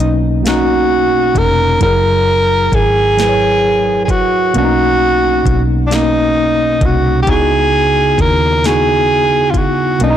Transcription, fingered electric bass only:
0.00 B1
1.36 F1
1.82 F#1
2.73 G#1
4.56 B1
5.46 B1
6.82 C2
7.28 C#2
8.19 D#2
10.01 B1

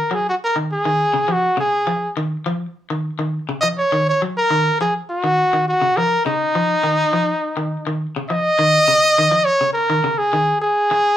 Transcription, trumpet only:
Already playing: A#4
0.14 G#4
0.29 F#4
0.44 A#4
0.72 G#4
1.32 F#4
1.60 G#4
3.61 D#5
3.78 C#5
4.09 C#5
4.38 A#4
4.81 G#4
5.10 F#4
5.68 F#4
5.97 A#4
6.25 D#4
8.30 D#5
9.45 C#5
9.73 A#4
10.18 G#4
10.61 G#4

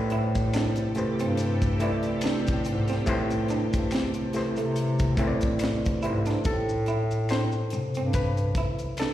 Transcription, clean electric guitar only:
0.12 E4
0.54 D4
0.97 muted clean electric guitar stroke
1.21 C4
1.82 E4
2.24 D4
2.66 muted clean electric guitar stroke
2.90 C4
3.50 D4
3.92 C4
4.35 muted clean electric guitar stroke
4.58 A3
5.19 C4
5.61 muted clean electric guitar stroke
6.03 E4
6.27 D4
6.88 E4
7.31 D4
7.73 muted clean electric guitar stroke
7.97 C4
8.58 E4
9.00 D4

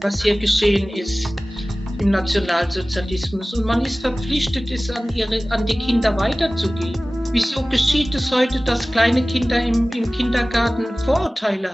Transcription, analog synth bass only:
0.14 A1
0.63 A1
1.07 B1
1.56 F#1
1.99 B1
2.62 B1
3.11 B1
3.54 B1
4.03 F#1
4.47 B1
5.09 F#1
5.58 A1
6.02 A1
6.51 E2
6.94 A1
7.56 A1
8.05 A1
8.50 A1
8.98 E2
9.42 A1
10.04 A1
10.53 A1
10.97 B1

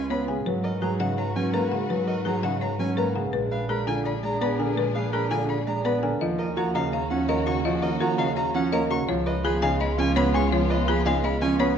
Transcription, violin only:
0.10 B5
0.64 D#5
0.82 A#5
0.99 F#5
1.18 A#5
1.36 G#5
1.53 A#5
2.07 D#5
2.25 A#5
2.44 F#5
2.61 A#5
2.79 G#5
2.97 A#5
3.51 F5
3.69 B5
3.87 G#5
4.05 B5
4.23 A#5
4.41 B5
4.95 F5
5.13 B5
5.31 G#5
5.49 B5
5.67 A#5
5.85 B5
6.39 D#5
6.57 A#5
6.75 F5
6.93 A#5
7.10 F#5
7.28 A#5
7.46 C#6
7.82 D#5
8.00 A#5
8.18 F5
8.36 A#5
8.54 F#5
8.72 A#5
8.90 C#6
9.26 D#5
9.44 B5
9.62 F5
9.80 B5
9.98 G#5
10.16 B5
10.34 C#6
10.70 D#5
10.88 B5
11.06 F5
11.24 B5
11.41 G#5
11.60 B5

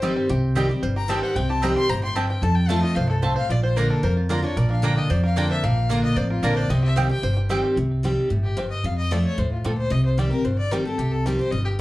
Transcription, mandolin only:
0.02 C4 G4 D#5 G5
0.55 C4 G4 D#5 G5
1.09 C4 G4 D#5 G5
1.62 C4 G4 D#5 G5
2.16 C4 G4 D#5 G5
2.69 A3 F4 C5 A5
3.22 A3 F4 C5 A5
3.76 A#3 F4 D5 A#5
4.29 A#3 F4 D5 A#5
4.83 A#3 F4 D5 A#5
5.36 A#3 F4 D5 A#5
5.89 A#3 F4 D5 A#5
6.43 A#3 F4 D5 A#5
6.96 C4 G4 D#5 G5
7.50 C4 G4 D#5 G5

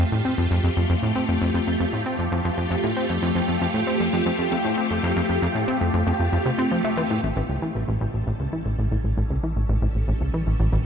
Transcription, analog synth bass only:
0.12 A2
0.25 C4
0.38 F2
0.51 F2
0.64 F2
0.77 F2
0.90 F2
1.03 A2
1.16 C4
1.29 F2
1.42 F2
1.54 F2
1.67 F2
1.80 F2
1.93 A2
2.06 C4
2.19 F2
2.32 F2
2.45 F2
2.58 F2
2.71 F2
2.84 A2
2.97 C4
3.09 F2
3.22 F2
3.35 F2
3.48 F2
3.61 F2
3.74 A2
3.87 C4
4.00 F2
4.13 F2
4.26 F2
4.39 F2
4.52 F2
4.65 A2
4.78 C4
4.90 F2
5.03 F2
5.16 F2
5.29 F2
5.42 F2
5.55 A2
5.68 C4
5.81 F2
5.94 F2
6.07 F2
6.20 F2
6.33 F2
6.46 C3
6.58 C4
6.71 F3
6.84 A3
6.97 E3
7.10 A2
7.23 A1
7.36 A1
7.49 C#2
7.62 E3
7.75 A1
7.88 A1
8.01 A1
8.14 A1
8.27 A1
8.40 C#2
8.53 E3
8.66 A1
8.79 A1
8.92 A1
9.04 A1
9.17 A1
9.30 C#2
9.43 E3
9.56 A1
9.69 A1
9.82 A1
9.95 A1
10.08 A1
10.21 C#2
10.34 E3
10.47 A1
10.60 A1
10.72 A1

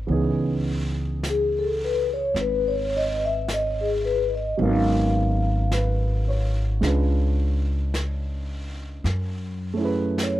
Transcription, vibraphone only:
1.29 G#4
1.59 A4
1.84 B4
2.13 C#5
2.41 B4
2.68 C#5
2.97 D#5
3.25 E5
3.53 D#5
3.81 G#4
4.05 B4
4.35 D#5
4.62 F5
10.23 C#5

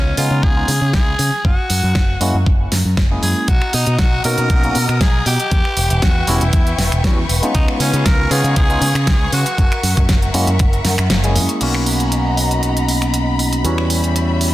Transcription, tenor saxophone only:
Already playing: C#4
0.18 F4
0.43 G#4
0.95 G#4
1.46 F#4
3.23 G#4
3.49 F#4
3.74 D#4
3.99 F#4
4.25 A#4
5.01 G#4
5.27 G4
6.03 F#4
6.29 E4
7.55 D#4
7.81 C#4
8.06 A#4
8.31 G#4
8.57 G#4
9.33 F#4

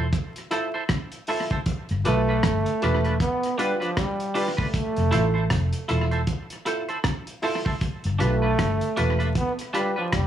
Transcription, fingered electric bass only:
1.91 G1
2.07 B1
2.44 G1
2.84 E1
4.98 F1
5.13 A1
5.52 F1
5.91 E1
8.05 G1
8.21 B1
8.60 G1
8.99 E1
10.13 F1

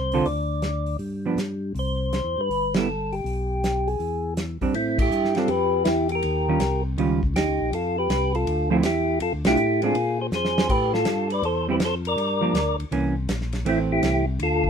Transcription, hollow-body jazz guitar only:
0.14 D3 C4 F4 A4
1.26 F3 B3 D4
2.76 G3 B3 E4
4.62 G3 C4 D4
5.37 G3 C4 D4
6.49 D#3 G3 C#4 F4
6.98 D#3 G3 C#4 F4
8.70 F3 A3 C4 E4
9.46 A3 D4 F4
9.83 G#3 C4 D4
11.69 G3 C4 E4
12.41 F3 A#3 D4
12.92 E3 A#3 C#4
13.65 E3 A3 C4

